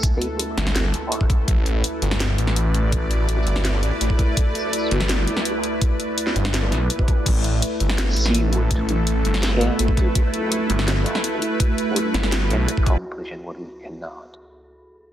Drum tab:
CC |----------------|----------------|----------------|----------------|
HH |x-x-x-x-x-x-x-x-|x-x-x-x-x-x-x-x-|x-x-x-x-x-x-x-x-|x-x-x-x-x-x-x-x-|
SD |------ooo-------|-------oo--o----|-------oo-------|-------oo--o----|
BD |o------------oo-|o---------------|o------------oo-|o---------------|

CC |----------------|x---------------|----------------|----------------|
HH |x-x-x-x-x-x-x-x-|x-x-x-x-x-x-x-x-|x-x-x-x-x-x-x-x-|x-x-x-x-x-x-x-x-|
SD |-----o-oo-o-----|-------oo--o----|-------oo-------|-------oo--o----|
BD |o------------oo-|o---------------|o------------oo-|o---------------|

CC |----------------|
HH |x-x-x-x-x-x-x-x-|
SD |------ooo-------|
BD |o------------oo-|